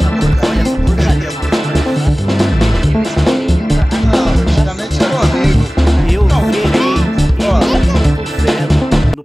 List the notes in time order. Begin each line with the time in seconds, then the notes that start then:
Already playing: D3 C4 E4 A4
0.00 D2 F3, closed hi-hat
0.12 A3
0.21 D1 D3, closed hi-hat
0.33 kick
0.43 A3, snare, closed hi-hat
0.55 A1
0.65 C4, closed hi-hat
0.77 D1
0.87 F3, kick, closed hi-hat
0.99 D2, snare
1.09 D3, kick, closed hi-hat
1.30 closed hi-hat
1.42 D2, closed hi-hat
1.52 snare, closed hi-hat
1.64 D3, closed hi-hat
1.74 D2 D3, snare, closed hi-hat
1.86 C4
1.96 D3, open hi-hat
2.07 D3, kick
2.18 G2, closed hi-hat
2.28 C4, snare
2.39 snare, closed hi-hat
2.51 A1 D3
2.61 snare, closed hi-hat
2.73 D1, snare
2.83 D2 D3 F4, kick, closed hi-hat
2.95 A3
3.04 snare, closed hi-hat
3.16 D2, snare
3.26 C4, snare, closed hi-hat
3.48 D2 F3, closed hi-hat
3.60 A3
3.70 D1 D3, closed hi-hat
3.82 kick
3.91 A3, snare, closed hi-hat
4.03 A1, kick
4.13 C4, snare, closed hi-hat
4.25 D1, snare
4.35 F3, kick, closed hi-hat
4.46 D2, snare
4.57 D3, kick, closed hi-hat
4.79 closed hi-hat
4.90 D2, closed hi-hat
5.00 snare, closed hi-hat
5.12 D3, closed hi-hat
5.22 D2 D3, snare, closed hi-hat
5.34 C4
5.44 D1 D3, open hi-hat
5.54 A2 D3, kick
5.66 closed hi-hat
5.77 D2 C4, snare
5.87 snare, closed hi-hat
5.99 D1 D3
6.09 kick, closed hi-hat
6.21 C2, kick
6.30 D2 D3 A4, kick, closed hi-hat
6.42 A3
6.52 snare, closed hi-hat
6.64 D2, snare
6.74 C4, snare, closed hi-hat
6.96 D2 F3, closed hi-hat
7.07 A3
7.18 D1 D3, closed hi-hat
7.29 kick
7.39 A3, snare, closed hi-hat
7.51 A1, kick
7.61 C4, snare, closed hi-hat
7.73 D1, snare
7.83 F3, kick, closed hi-hat
7.94 D2, snare
8.04 D3, kick, closed hi-hat
8.26 closed hi-hat
8.38 D2, closed hi-hat
8.47 snare, closed hi-hat
8.60 D3, closed hi-hat
8.70 D2 D3, snare, closed hi-hat
8.82 C4
8.91 D1 D3, snare, closed hi-hat
9.03 A2 D3, kick